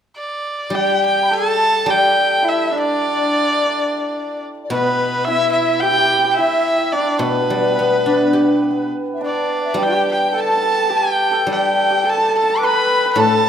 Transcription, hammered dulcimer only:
0.75 1.87 G4 medium
1.31 4.24 A4 medium
1.88 5.02 G4 medium
2.42 5.27 E4 medium
2.72 6.46 D4 medium
4.70 7.25 B3 medium
5.27 6.38 E4 medium
5.84 5.91 G4 medium
5.92 5.97 G4 medium
5.97 6.04 G4 medium
6.04 6.12 G4 medium
6.12 6.19 G4 medium
6.19 6.24 G4 medium
6.24 9.38 G4 medium
6.38 9.86 E4 medium
6.93 9.20 D4 medium
7.25 7.31 B3 medium
7.31 7.40 B3 soft
7.40 7.47 B3 medium
7.47 7.52 B3 soft
7.53 7.61 B3 soft
7.61 7.69 B3 soft
7.69 7.74 B3 soft
7.74 7.82 B3 soft
7.83 7.89 B3 soft
7.89 7.97 B3 soft
7.98 8.06 B3 soft
8.07 8.10 B3 soft
8.07 8.19 B3 soft
8.19 8.26 B3 soft
8.27 8.34 B3 soft
8.34 8.39 B3 soft
8.39 8.47 B3 soft
8.48 8.56 B3 soft
8.56 8.64 B3 soft
8.64 8.70 B3 soft
8.71 12.84 B3 soft
9.21 12.94 D4 medium
9.77 10.90 G4 medium
10.32 10.43 A4 medium
10.43 10.51 A4 medium
10.51 10.56 A4 medium
10.57 10.62 A4 medium
10.63 10.69 A4 medium
10.69 10.77 A4 soft
10.78 11.31 A4 medium
10.90 11.48 G4 medium
11.31 12.03 A4 medium
11.48 11.90 G4 medium
11.90 13.48 G4 medium
12.04 12.12 A4 medium
12.12 12.17 A4 medium
12.18 12.28 A4 medium
12.29 12.35 A4 medium
12.35 12.43 A4 medium
12.43 12.49 A4 medium
12.50 13.19 A4 medium
12.63 13.05 B4 medium
13.06 13.48 B4 medium
13.20 13.48 A4 medium

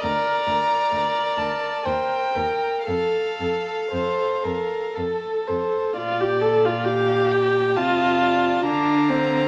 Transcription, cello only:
0.03 0.11 D2 medium
0.48 0.56 D2 medium
0.93 1.01 D2 soft
1.38 1.46 D2 soft
1.86 1.94 D#2 soft
2.36 2.44 D#2 soft
2.88 2.96 F2 soft
3.40 3.48 F2 soft
3.92 4.00 F2 soft
4.45 4.53 F2 soft
4.97 5.05 F2 soft
5.49 5.57 F2 soft
5.98 7.77 A#2 medium
7.76 8.65 C3 medium
8.65 9.47 D3 medium

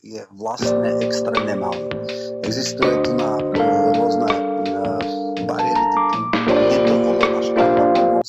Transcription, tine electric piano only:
0.59 2.76 A#2 medium
0.59 2.77 A#3 medium
0.59 2.78 G4 medium
0.65 2.79 C5 soft
0.65 2.80 D5 medium
2.81 3.55 D3 medium
2.81 3.53 D4 medium
2.81 3.56 F#4 medium
2.81 3.56 C5 medium
2.81 3.57 D#5 medium
3.52 6.06 G3 medium
3.52 6.07 D4 medium
3.52 6.08 A4 medium
3.58 6.09 A#4 medium
3.58 6.10 F5 medium
5.59 5.74 A5 medium
5.76 5.95 A#5 medium
5.97 6.31 D6 medium
6.47 7.47 A#3 medium
6.47 7.48 F4 medium
6.47 7.48 G4 medium
6.47 7.49 C5 medium
6.47 6.56 C#5 medium
6.57 7.52 D5 medium
7.56 8.22 A#3 medium
7.56 8.22 F4 medium
7.56 8.22 G4 medium
7.56 8.22 C5 medium
7.60 8.22 F5 medium

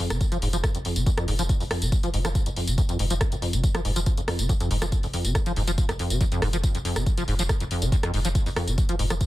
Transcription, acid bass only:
0.00 0.12 F2 medium
0.10 0.19 C3 loud
0.32 0.38 F3 loud
0.42 0.48 G#2 medium
0.53 0.57 F3 loud
0.75 0.78 F2 medium
0.85 0.98 F2 medium
0.96 1.05 C3 loud
1.07 1.10 F2 loud
1.18 1.26 F2 loud
1.28 1.34 G#2 medium
1.39 1.42 F3 loud
1.60 1.64 F2 medium
1.71 1.83 F2 medium
1.82 1.90 C3 loud
2.03 2.09 F3 loud
2.14 2.20 G#2 medium
2.25 2.28 F3 loud
2.46 2.50 F2 medium
2.56 2.69 F2 medium
2.68 2.76 C3 loud
2.78 2.82 F2 loud
2.89 2.97 F2 loud
2.99 3.05 G#2 medium
3.10 3.14 F3 loud
3.32 3.35 F2 medium
3.42 3.55 F2 medium
3.53 3.62 C3 loud
3.75 3.80 F3 loud
3.85 3.91 G#2 medium
3.96 4.00 F3 loud
4.18 4.21 F2 medium
4.28 4.41 F2 medium
4.39 4.48 C3 loud
4.49 4.53 F2 loud
4.60 4.69 F2 loud
4.71 4.77 G#2 medium
4.82 4.85 F3 loud
5.03 5.07 F2 medium
5.14 5.26 F2 medium
5.25 5.33 C3 loud
5.46 5.52 F3 loud
5.56 5.63 G#2 medium
5.68 5.71 F3 loud
5.89 5.92 F2 medium
5.99 6.12 F2 medium
6.10 6.19 C3 loud
6.21 6.24 F2 loud
6.32 6.40 F2 loud
6.42 6.48 G#2 medium
6.53 6.57 F3 loud
6.75 6.78 F2 medium
6.85 6.98 F2 medium
6.96 7.05 C3 loud
7.18 7.23 F3 loud
7.28 7.34 G#2 medium
7.39 7.42 F3 loud
7.60 7.64 F2 medium
7.71 7.83 F2 medium
7.82 7.90 C3 loud
7.92 7.96 F2 loud
8.03 8.12 F2 loud
8.14 8.20 G#2 medium
8.25 8.28 F3 loud
8.46 8.50 F2 medium
8.56 8.69 F2 medium
8.68 8.76 C3 loud
8.89 8.95 F3 loud
8.99 9.05 G#2 medium
9.10 9.14 F3 loud

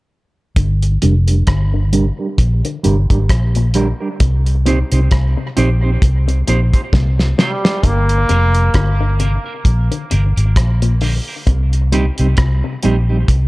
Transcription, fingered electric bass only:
0.57 0.96 G1 loud
1.03 1.42 F1 medium
1.48 2.09 G1 medium
2.39 2.61 A#1 medium
2.85 3.07 G1 medium
3.10 3.27 G#1 medium
3.30 3.91 A#1 medium
4.21 4.82 C2 loud
4.92 5.09 C2 medium
5.12 5.34 C2 loud
5.57 5.96 A#1 medium
6.02 6.41 C2 medium
6.48 6.70 A#1 medium
6.93 7.32 C2 medium
7.84 8.23 G1 loud
8.30 8.69 F1 medium
8.75 9.36 G1 medium
9.65 9.88 A#1 medium
10.12 10.34 G1 medium
10.37 10.54 G#1 medium
10.57 11.18 A#1 medium
11.47 12.09 C2 loud
12.19 12.36 C2 medium
12.38 12.61 C2 loud
12.85 13.24 A#1 medium
13.29 13.48 C2 medium

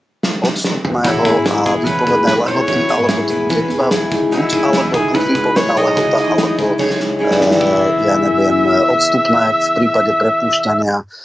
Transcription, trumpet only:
1.03 1.61 E4 medium
1.65 1.86 G#4 medium
1.85 2.26 B4 medium
2.27 2.36 B4 loud
2.47 3.25 C#5 loud
4.32 4.95 E4 medium
4.94 5.17 G#4 medium
5.15 5.58 B4 medium
5.56 5.79 C#5 loud
5.78 6.59 D#5 medium
7.60 10.82 E5 loud

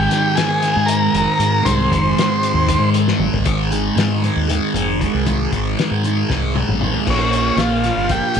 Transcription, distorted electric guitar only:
0.00 1.63 G#2 medium
0.00 1.64 D#3 loud
0.00 1.66 G#3 loud
1.63 3.43 G#2 medium
1.63 3.44 D#3 loud
1.63 3.45 G#3 loud
3.45 3.96 G#2 medium
3.45 3.73 D#3 medium
3.45 3.71 G#3 loud
3.72 3.97 D#3 medium
3.72 3.99 G#3 medium
3.97 4.25 G#2 medium
3.97 4.24 D#3 medium
3.97 4.22 G#3 medium
4.23 4.47 G#2 medium
4.23 4.49 D#3 medium
4.23 4.50 G#3 medium
4.48 4.98 G#2 medium
4.48 4.75 D#3 medium
4.48 4.73 G#3 medium
4.74 5.00 D#3 medium
4.74 5.02 G#3 medium
5.00 5.24 G#2 medium
5.00 5.26 D#3 medium
5.00 5.28 G#3 loud
5.26 5.76 G#2 medium
5.26 5.55 D#3 loud
5.26 5.51 G#3 loud
5.52 5.78 D#3 medium
5.52 5.79 G#3 medium
5.78 6.06 G#2 medium
5.78 6.05 D#3 medium
5.78 6.03 G#3 medium
6.04 6.28 G#2 medium
6.04 6.29 D#3 medium
6.04 6.31 G#3 medium
6.29 6.80 G#2 medium
6.29 6.57 D#3 medium
6.29 6.54 G#3 medium
6.55 6.81 D#3 medium
6.55 6.82 G#3 medium
6.81 7.05 G#2 medium
6.81 7.06 D#3 medium
6.81 7.06 G#3 medium
7.06 8.34 A#2 medium
7.06 8.35 F3 medium
7.06 8.35 A#3 medium
8.36 8.39 A#3 medium

